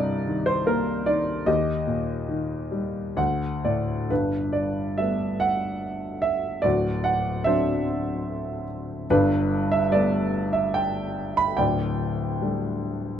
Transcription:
0.00 1.43 C2 medium
0.00 1.03 G2 medium
0.00 1.43 C3 medium
0.00 0.22 A#4 medium
0.00 0.48 D5 medium
0.00 1.46 D#5 loud
0.26 1.05 D#3 medium
0.46 0.65 C5 medium
0.66 1.45 A#3 medium
0.66 1.08 A#4 medium
1.06 1.46 D#3 medium
1.06 1.44 D5 medium
1.46 3.13 D#2 medium
1.46 3.14 G4 medium
1.46 3.14 D#5 medium
1.87 3.14 A#2 medium
2.29 3.15 D#3 medium
2.71 3.16 G3 medium
3.17 4.07 D2 medium
3.17 3.61 F#5 medium
3.65 4.09 A2 medium
3.65 4.07 D5 medium
4.10 6.61 G1 soft
4.10 6.61 G2 medium
4.10 5.38 D4 soft
4.10 4.51 B4 medium
4.53 4.99 D5 medium
4.98 6.60 G3 soft
4.98 6.60 A3 soft
4.98 6.61 B3 soft
4.98 5.43 E5 medium
5.40 6.19 F#5 medium
6.22 6.61 E5 medium
6.62 9.06 D1 medium
6.62 9.05 D2 medium
6.62 7.83 F#4 medium
6.62 7.01 D5 medium
7.04 7.47 F#5 medium
7.44 9.05 F#3 medium
7.44 9.06 C4 soft
7.44 9.06 D4 medium
7.44 8.65 C5 medium
7.44 8.63 E5 medium
9.10 11.54 G1 medium
9.10 11.54 G2 medium
9.10 10.28 D4 medium
9.10 9.68 B4 medium
9.72 9.92 E5 medium
9.91 11.54 G3 medium
9.91 11.54 A3 soft
9.91 11.54 B3 medium
9.91 10.49 D5 medium
10.53 10.75 E5 medium
10.74 11.39 G5 medium
11.37 11.56 B5 loud
11.57 13.19 D1 medium
11.57 13.19 D2 medium
11.57 13.19 D5 medium
11.57 13.19 G5 medium
12.41 13.19 G3 soft
12.41 13.19 A3 soft
12.41 13.19 D4 soft

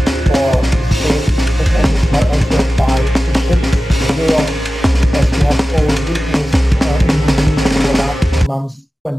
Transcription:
0.00 0.27 D2 loud
0.00 0.68 D4 medium
0.00 0.68 E4 medium
0.00 0.68 F4 medium
0.00 4.43 C5 medium
0.06 snare loud
0.06 ride medium
0.15 ride soft
0.26 0.52 E2 medium
0.26 kick medium
0.26 ride medium
0.34 snare loud
0.34 ride medium
0.53 1.18 A#1 medium
0.53 kick medium
0.53 ride medium
0.63 snare medium
0.72 4.43 C#4 medium
0.72 4.43 G#4 medium
0.72 4.43 A#4 medium
0.72 kick loud
0.72 ride medium
0.91 kick medium
0.91 open hi-hat medium
1.00 snare soft
1.10 snare loud
1.10 ride medium
1.27 1.65 A#1 loud
1.27 kick medium
1.27 ride medium
1.38 snare medium
1.47 ride medium
1.66 1.83 G#1 medium
1.66 ride medium
1.84 2.20 G#1 medium
1.84 snare loud
1.84 ride medium
1.95 snare medium
2.03 kick loud
2.03 ride medium
2.13 snare soft
2.21 2.77 A#1 loud
2.21 kick loud
2.21 ride medium
2.32 snare soft
2.41 kick loud
2.41 ride medium
2.50 snare medium
2.59 snare loud
2.59 ride medium
2.70 ride soft
2.78 4.30 A#1 loud
2.78 kick loud
2.78 ride medium
2.88 snare medium
2.97 ride medium
3.07 ride soft
3.15 snare loud
3.15 ride medium
3.26 ride soft
3.35 snare loud
3.35 ride medium
3.53 kick medium
3.53 ride medium
3.63 snare soft
3.73 kick loud
3.73 ride medium
3.90 kick medium
3.90 open hi-hat medium
4.00 snare soft
4.09 snare loud
4.09 ride medium
4.28 4.83 A1 loud
4.28 snare loud
4.28 ride medium
4.38 snare loud
4.38 ride medium
4.47 8.18 C4 medium
4.47 8.18 G4 medium
4.47 8.18 A4 medium
4.47 5.95 B4 medium
4.47 ride medium
4.65 ride medium
4.84 5.79 B1 loud
4.84 snare loud
4.84 ride loud
4.94 snare medium
5.03 kick loud
5.03 ride medium
5.13 snare medium
5.22 kick loud
5.22 ride medium
5.32 snare soft
5.41 kick loud
5.41 ride medium
5.50 snare soft
5.59 snare loud
5.59 ride medium
5.70 ride soft
5.78 6.27 A1 loud
5.78 kick medium
5.78 ride medium
5.88 snare medium
5.96 8.46 C5 medium
5.96 ride loud
6.07 ride soft
6.15 ride medium
6.25 6.52 B1 medium
6.34 snare loud
6.34 ride medium
6.52 7.29 B1 medium
6.52 snare loud
6.52 ride medium
6.72 kick medium
6.72 ride medium
6.81 snare loud
6.81 ride medium
7.00 kick medium
7.00 ride medium
7.09 snare loud
7.09 ride medium
7.28 7.67 A1 loud
7.28 snare loud
7.28 ride medium
7.38 snare loud
7.38 ride medium
7.47 kick medium
7.47 ride medium
7.57 snare medium
7.65 8.05 G1 loud
7.65 snare loud
7.65 ride medium
7.70 snare medium
7.70 ride medium
7.75 snare medium
7.75 ride medium
7.79 snare medium
7.79 ride medium
7.84 snare loud
7.84 ride medium
7.94 snare medium
7.94 ride medium
7.99 snare medium
7.99 ride medium
8.03 8.12 A1 loud
8.22 8.46 D2 loud
8.22 kick loud
8.22 ride medium
8.32 snare soft
8.41 kick loud
8.41 ride medium

